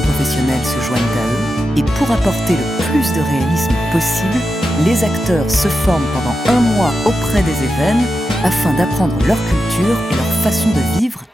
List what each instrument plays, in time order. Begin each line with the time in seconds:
Already playing: harmonica F#5
0.03 fingered electric bass D2, twelve-string acoustic guitar D3 A3 D4 F#4 A4, kick, closed hi-hat
0.17 twelve-string acoustic guitar D4 F#4 A4
0.35 closed hi-hat
0.48 twelve-string acoustic guitar D4 F#4 A4
0.64 twelve-string acoustic guitar A3 D4 F#4 A4, harmonica D5, closed hi-hat
0.94 fingered electric bass A1, twelve-string acoustic guitar D3 A3 D4 F#4 A4, harmonica D5, snare, closed hi-hat
1.10 twelve-string acoustic guitar D4 F#4 A4
1.26 closed hi-hat
1.42 twelve-string acoustic guitar D4 F#4 A4
1.56 fingered electric bass A1, twelve-string acoustic guitar A3 D4 F#4 A4, closed hi-hat
1.87 fingered electric bass A1, twelve-string acoustic guitar A2 E3 A3 C#4 E4 A4, harmonica C#5, kick, closed hi-hat
2.02 twelve-string acoustic guitar A3 C#4 E4 A4
2.18 harmonica E5, kick, closed hi-hat
2.32 twelve-string acoustic guitar A3 C#4 E4 A4
2.48 twelve-string acoustic guitar A3 C#4 E4 A4, harmonica F#5, closed hi-hat
2.79 fingered electric bass E2, twelve-string acoustic guitar A2 E3 A3 C#4 E4 A4, harmonica A5, snare, closed hi-hat
2.93 twelve-string acoustic guitar A3 C#4 E4 A4
3.10 closed hi-hat
3.24 twelve-string acoustic guitar A3 C#4 E4 A4
3.38 fingered electric bass E2, twelve-string acoustic guitar A3 C#4 E4 A4, harmonica A5, closed hi-hat
3.69 fingered electric bass A1, twelve-string acoustic guitar A2 E3 A3 C#4 E4 A4, kick, closed hi-hat
3.85 twelve-string acoustic guitar A3 C#4 E4 A4
4.01 closed hi-hat
4.16 twelve-string acoustic guitar A3 C#4 E4 A4
4.32 twelve-string acoustic guitar A3 C#4 E4 A4, harmonica E5, closed hi-hat
4.61 fingered electric bass E2, twelve-string acoustic guitar A2 E3 A3 C#4 E4 A4, harmonica E5, snare, closed hi-hat
4.76 twelve-string acoustic guitar A3 C#4 E4 A4
4.92 closed hi-hat
5.07 twelve-string acoustic guitar A3 C#4 E4 A4
5.23 fingered electric bass A1, twelve-string acoustic guitar A3 C#4 E4 A4, closed hi-hat
5.53 fingered electric bass D2, twelve-string acoustic guitar D3 A3 D4 F#4 A4, harmonica D5, kick, closed hi-hat
5.68 twelve-string acoustic guitar D4 F#4 A4
5.84 harmonica D5, kick, closed hi-hat
6.00 twelve-string acoustic guitar D4 F#4 A4
6.14 twelve-string acoustic guitar A3 D4 F#4, harmonica F#5, closed hi-hat
6.19 twelve-string acoustic guitar A4
6.45 fingered electric bass A1, twelve-string acoustic guitar D3 A3 D4 F#4 A4, harmonica F#5, snare, closed hi-hat
6.60 twelve-string acoustic guitar D4 F#4 A4
6.75 closed hi-hat
6.91 twelve-string acoustic guitar D4 F#4 A4, harmonica E5
7.06 fingered electric bass A1, twelve-string acoustic guitar A3 D4 F#4 A4, harmonica E5, closed hi-hat
7.37 fingered electric bass D2, twelve-string acoustic guitar D3 A3 D4 F#4 A4, harmonica F#5, kick, closed hi-hat
7.52 twelve-string acoustic guitar D4 F#4 A4
7.68 harmonica G#5, closed hi-hat
7.81 twelve-string acoustic guitar D4 F#4 A4
7.97 twelve-string acoustic guitar A3 D4 F#4 A4, harmonica F#5, closed hi-hat
8.29 fingered electric bass A1, twelve-string acoustic guitar D3 A3 D4 F#4 A4, harmonica A5, snare, closed hi-hat
8.43 twelve-string acoustic guitar D4 F#4 A4
8.60 closed hi-hat
8.73 twelve-string acoustic guitar D4 F#4 A4
8.89 fingered electric bass A1, twelve-string acoustic guitar A3 D4 F#4 A4, closed hi-hat
9.19 fingered electric bass A1, twelve-string acoustic guitar A2 E3 A3 C#4 E4 A4, harmonica B4, kick, closed hi-hat
9.35 twelve-string acoustic guitar A3 C#4 E4 A4
9.51 harmonica C#5, kick, closed hi-hat
9.65 twelve-string acoustic guitar A3 C#4 E4 A4
9.81 twelve-string acoustic guitar A3 E4 A4, harmonica D5, closed hi-hat
10.12 fingered electric bass E2, twelve-string acoustic guitar A2 E3 A3 C#4 E4 A4, snare, closed hi-hat
10.16 harmonica E5
10.28 twelve-string acoustic guitar A3 C#4 E4 A4
10.42 closed hi-hat
10.57 twelve-string acoustic guitar A3 C#4 E4 A4
10.72 fingered electric bass E2, twelve-string acoustic guitar A3 C#4 E4 A4, harmonica F#5, closed hi-hat